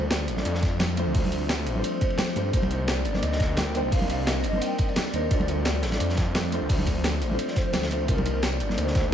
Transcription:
Already playing: detuned saw bass D2, ambient pad F3 C4 C5, grand piano A3 D4 F4 C5, soft synth lead C5
0.11 soft synth lead D5, snare, closed hi-hat, ride
0.28 detuned saw bass A1, closed hi-hat, ride
0.36 grand piano A3 D4 F4 D5, snare, high conga
0.45 detuned saw bass F2, closed hi-hat, ride
0.55 snare
0.63 kick, snare, closed hi-hat, ride
0.80 snare, closed hi-hat, ride, high conga
0.96 grand piano A3 D4 F4 C5, closed hi-hat, ride
1.07 detuned saw bass D2
1.12 grand piano A3 D4, kick, closed hi-hat, open hi-hat
1.16 grand piano F4 C5
1.24 ride, high conga
1.32 closed hi-hat, ride
1.49 snare, closed hi-hat, ride
1.66 detuned saw bass A1, closed hi-hat, ride
1.73 grand piano A3 D4, high conga
1.77 grand piano F4 C5
1.84 closed hi-hat, ride
2.01 soft synth lead C5, kick, closed hi-hat, ride
2.10 ride
2.18 snare, closed hi-hat, ride, high conga
2.28 snare
2.34 detuned saw bass G2, grand piano A3 D4 F4 C5, closed hi-hat, ride
2.50 detuned saw bass C2, ambient pad G3 A#4, grand piano A#3 D4, soft synth lead C5, kick, closed hi-hat, ride
2.55 grand piano D#4 C5
2.62 ride, high conga
2.70 closed hi-hat, ride
2.88 soft synth lead D5, snare, closed hi-hat, ride
3.05 detuned saw bass G1, closed hi-hat, ride
3.13 grand piano A#3 D4 D#4 D5, snare, high conga
3.23 detuned saw bass D2, soft synth lead D#5, closed hi-hat, ride
3.32 snare
3.40 kick, snare, closed hi-hat, ride
3.57 soft synth lead G5, snare, closed hi-hat, ride, high conga
3.73 grand piano A#3 D4 D#4 C5, closed hi-hat, ride
3.84 detuned saw bass C2
3.89 grand piano A#3 D4, soft synth lead F5, kick, closed hi-hat, open hi-hat
3.93 grand piano D#4 C5
4.01 ride, high conga
4.10 closed hi-hat, ride
4.27 soft synth lead D#5, snare, closed hi-hat, ride
4.44 detuned saw bass G1, closed hi-hat, ride
4.50 grand piano A#3 D4, high conga
4.55 grand piano D#4 C5
4.61 soft synth lead G5, closed hi-hat, ride
4.78 kick, closed hi-hat, ride
4.88 soft synth lead D5, ride
4.96 snare, closed hi-hat, ride, high conga
5.06 snare
5.12 detuned saw bass D#2, grand piano A#3 D4 D#4 C5, soft synth lead D#5, closed hi-hat, ride
5.28 detuned saw bass D2, ambient pad F3 C5, grand piano A3 D4, soft synth lead D5, kick, closed hi-hat, ride
5.32 grand piano F4 C5
5.40 ride, high conga
5.48 soft synth lead D5, closed hi-hat, ride
5.65 snare, closed hi-hat, ride
5.83 detuned saw bass A1, snare, closed hi-hat, ride
5.90 grand piano A3 D4 F4 D5, snare, ride, high conga
6.00 detuned saw bass F2, closed hi-hat, ride
6.09 snare
6.17 kick, snare, closed hi-hat, ride
6.35 snare, closed hi-hat, ride, high conga
6.51 grand piano A3 D4 F4 C5, closed hi-hat, ride
6.62 detuned saw bass D2
6.66 grand piano A3 D4, kick, closed hi-hat, open hi-hat
6.71 grand piano F4 C5
6.78 ride, high conga
6.86 kick, closed hi-hat, ride
7.04 snare, closed hi-hat, ride
7.22 detuned saw bass A1, closed hi-hat, ride
7.28 grand piano A3 D4, high conga
7.32 grand piano F4 C5
7.39 closed hi-hat, ride
7.48 soft synth lead D5, snare
7.56 soft synth lead C5, kick, snare, closed hi-hat, ride
7.73 detuned saw bass D2, snare, closed hi-hat, ride, high conga
7.83 snare, ride
7.89 grand piano A3 D4 F4 C5, closed hi-hat, ride
8.05 detuned saw bass C2, ambient pad G3 A#4 D6, grand piano A#3 D4, soft synth lead A#4, kick, closed hi-hat, ride
8.09 grand piano D#4 C5
8.18 ride, high conga
8.26 closed hi-hat, ride
8.43 soft synth lead D5, snare, closed hi-hat, ride
8.60 detuned saw bass G1, closed hi-hat, ride
8.68 grand piano A#3 D4 D#4 D5, snare, high conga
8.78 detuned saw bass D2, soft synth lead C5, closed hi-hat, ride
8.87 snare
8.95 kick, snare, closed hi-hat, ride

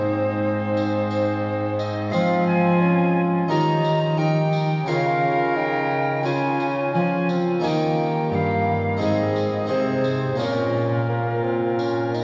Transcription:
Already playing: harpsichord G#2 G#3 C4 D#4, cello G#2, bassoon C4, viola D#4, recorder C5
0.77 tambourine
1.11 tambourine
1.78 recorder D#5, tambourine
2.10 cello F3, harpsichord F3 G#3 C4 F4, bassoon C4, viola F4, recorder F5, tambourine
2.47 recorder G#5
2.82 bassoon C#4
3.48 harpsichord D#3 D#4 A#4, cello D#3, bassoon D#4, viola G4, recorder A#5, tambourine
3.84 tambourine
4.17 harpsichord D#4 A#4, bassoon D#4, viola G4, recorder G5
4.53 tambourine
4.86 cello C#3, harpsichord C#3 F4 A#4, bassoon F4, viola A#4, recorder F5, tambourine
5.56 bassoon D#4, recorder G5
6.23 cello C#3, harpsichord C#3 F4, bassoon C#4, viola F4, recorder G#5, tambourine
6.60 tambourine
6.94 cello F3, harpsichord F3, bassoon C#4, viola F4, recorder G#5
7.29 bassoon C4, tambourine
7.60 cello D#3, harpsichord D#3 A#3 D#4 G4, bassoon A#3, viola G4, recorder G#5, tambourine
7.68 recorder G5
8.31 cello G2, harpsichord G2, recorder G5
8.35 recorder F5
8.97 harpsichord G#2 C4 D#4 G#4, bassoon C4, viola G#4
9.01 cello G#2, recorder D#5, tambourine
9.36 tambourine
9.66 harpsichord C3 C4 D#4 G#4, cello C3, bassoon C4
9.70 viola G#4, recorder C5
10.04 tambourine
10.35 cello A#2, harpsichord A#3 C#4 F4, bassoon C#4, viola F4, recorder A#4
10.40 harpsichord A#2, tambourine
11.09 bassoon A#3
11.43 bassoon C4
11.79 bassoon C#4, tambourine
12.14 bassoon D#4, tambourine

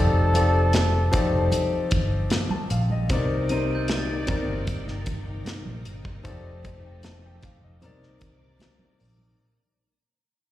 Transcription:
Already playing: fingered electric bass F1, grand piano F3 C4 D#4 G4 A4 D5, flugelhorn A4
0.33 grand piano F3 C4 D#4 G4 A4 D5, closed hi-hat, muted conga
0.73 snare, closed hi-hat, high conga
1.12 grand piano F3 C4 D#4 G4 A4 D5, kick, closed hi-hat
1.33 fingered electric bass F1
1.52 closed hi-hat, muted conga
1.91 fingered electric bass G1, kick, closed hi-hat, low conga
2.30 snare, closed hi-hat, high conga
2.51 grand piano A5, high conga
2.70 fingered electric bass A#1, grand piano F5, closed hi-hat
2.90 grand piano D#5, high conga
3.10 fingered electric bass C2, grand piano C3 C4 D#4 A#4 D5, string machine C3 A#3 D#4 D5, kick, closed hi-hat, muted conga
3.49 grand piano C3 C4 D#4 A#4 C5, glockenspiel D#7, closed hi-hat, muted conga
3.75 glockenspiel G6
3.88 snare, closed hi-hat, high conga
3.98 glockenspiel A6
4.27 grand piano C3 C4 D#4 A#4 D5, kick, closed hi-hat, low conga
4.48 fingered electric bass G1
4.67 kick, closed hi-hat, muted conga
4.88 snare
5.06 kick, closed hi-hat, low conga
5.45 snare, closed hi-hat, high conga
5.66 fingered electric bass A#1, high conga
5.85 fingered electric bass G1, closed hi-hat
6.05 kick, high conga
6.24 fingered electric bass F1, grand piano F3 C4 D#4 G4 A4 D5, string machine F3 A3, kick, closed hi-hat, muted conga
6.64 grand piano D#5, kick, closed hi-hat, muted conga
6.85 grand piano G5
7.03 grand piano A5, snare, closed hi-hat, high conga
7.26 grand piano G5
7.43 grand piano F5, kick, closed hi-hat, low conga
7.63 fingered electric bass F1, grand piano D#5
7.82 fingered electric bass C2, grand piano C3 C4 D#4 A#4 D5, string machine C3 A#3 D5, glockenspiel A#5, closed hi-hat, muted conga
8.03 snare
8.21 fingered electric bass C2, kick, closed hi-hat, low conga
8.60 snare, closed hi-hat, high conga
8.79 high conga
9.00 fingered electric bass A#1, open hi-hat
9.18 high conga

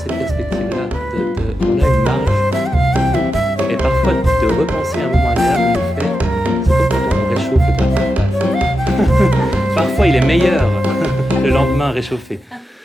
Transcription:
Already playing: upright bass E2
0.09 nylon-string guitar E3 A3 C4 E4, shakuhachi E5, davul high
0.20 davul high
0.28 upright bass G1, shakuhachi D5, davul low
0.41 davul high
0.50 nylon-string guitar G3 B3 D4 F4, davul high
0.63 davul high
0.71 nylon-string guitar G3 B3 D4 F4, shakuhachi C5, davul high
0.82 davul high
0.91 upright bass D2, shakuhachi B4, davul high
1.16 nylon-string guitar G3 B3 D4 F4
1.27 davul high
1.36 upright bass G1, davul high, davul low
1.50 davul high
1.59 nylon-string guitar G3 B3 D4 F4, davul high
1.72 davul high
1.81 upright bass C2, shakuhachi C5, davul low
2.05 nylon-string guitar E3 G3 C4 E4 G4, shakuhachi A#4, davul high
2.27 upright bass G2, shakuhachi C5, davul high
2.40 davul high
2.51 nylon-string guitar E3 G3 C4 E4 G4, shakuhachi E5, davul high
2.63 shakuhachi G5, davul high
2.72 upright bass C2, shakuhachi F5, davul low
2.84 davul high
2.94 nylon-string guitar E3 G3 C4 E4 G4, shakuhachi G5, davul high
3.05 davul high
3.13 nylon-string guitar E3 G3 C4 E4 G4, shakuhachi E5, davul high
3.33 upright bass G2, shakuhachi E5, davul high
3.47 davul high
3.57 nylon-string guitar E3 G3 C4 E4 G4, shakuhachi C#5, davul high
3.78 upright bass C2, shakuhachi C5, davul high, davul low
3.92 davul high
4.02 nylon-string guitar E3 G3 C4 E4 G4, shakuhachi A#4, davul high
4.15 davul high
4.24 upright bass A#1, shakuhachi C5, davul low
4.48 nylon-string guitar F3 A#3 C#4 F4 A#4, shakuhachi A#4, davul high
4.69 upright bass F2, shakuhachi C5, davul high
4.82 davul high
4.93 nylon-string guitar F3 A#3 C#4 F4 A#4, shakuhachi E5, davul high
5.04 davul high
5.13 upright bass A#1, shakuhachi F5, davul low
5.25 davul high
5.36 nylon-string guitar F3 A#3 C#4 F4 A#4, shakuhachi G5, davul high
5.55 nylon-string guitar F3 A#3 C#4 F4 A#4, shakuhachi F5, davul high
5.75 upright bass F2, shakuhachi C#5, davul high
5.88 davul high
5.94 shakuhachi E5
6.00 nylon-string guitar F3 A#3 C#4 F4 A#4, shakuhachi C#5, davul high
6.14 shakuhachi C5
6.20 upright bass G2, shakuhachi A#4, davul high, davul low
6.33 davul high
6.45 nylon-string guitar F3 A#3 C#4 F4 A#4, davul high
6.56 davul high
6.66 upright bass C2, shakuhachi C5, davul low
6.89 nylon-string guitar G3 C4 E4 G4 C5, shakuhachi A#4, davul high
7.11 upright bass G2, shakuhachi C5, davul high
7.34 nylon-string guitar G3 C4 E4 G4 C5, shakuhachi E5, davul high
7.47 davul high
7.55 upright bass C2, shakuhachi F5, davul low
7.68 davul high
7.79 nylon-string guitar G3 C4 E4 G4 C5, davul high
7.89 shakuhachi E5, davul high
7.97 nylon-string guitar G3 C4 E4 G4 C5, davul high
8.16 upright bass G2, davul high
8.29 shakuhachi C#5, davul high
8.41 nylon-string guitar G3 C4 E4 G4 C5, davul high
8.54 shakuhachi F5
8.61 upright bass C2, davul high, davul low
8.74 shakuhachi G5, davul high
8.87 nylon-string guitar G3 C4 E4 G4 C5, davul high
8.97 davul high
9.06 upright bass C2, shakuhachi C5, davul low
9.19 davul high
9.32 nylon-string guitar G3 C4, shakuhachi A#4, davul high
9.36 nylon-string guitar E4 G4 C5
9.43 davul high
9.52 upright bass G2, shakuhachi C5, davul high
9.66 davul high
9.78 nylon-string guitar G3 C4 E4 G4 C5, shakuhachi E5, davul high
9.97 upright bass C2, shakuhachi F5, davul low
10.10 davul high
10.18 nylon-string guitar G3, shakuhachi E5
10.22 nylon-string guitar C4 E4 G4 C5, davul high
10.32 davul high
10.38 nylon-string guitar G3 C4 E4, shakuhachi C#5, davul high
10.42 nylon-string guitar G4 C5
10.50 davul high
10.59 upright bass G2, shakuhachi C5, davul high
10.84 nylon-string guitar G3 C4 E4 G4 C5, davul high
10.95 davul high
11.05 upright bass C2, davul high
11.18 davul high
11.30 nylon-string guitar G3 C4 E4 G4 C5, davul high
11.49 upright bass C2, nylon-string guitar C4 E4 G4 C5, shakuhachi C5, davul low

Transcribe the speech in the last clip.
cette perspective-là. On a une marge pour et parfois de repenser un moment agréable nous fait. C'est comme quand on, on réchauffe le gratin de pâte. parfois, il est meilleur le lendemain réchauffé.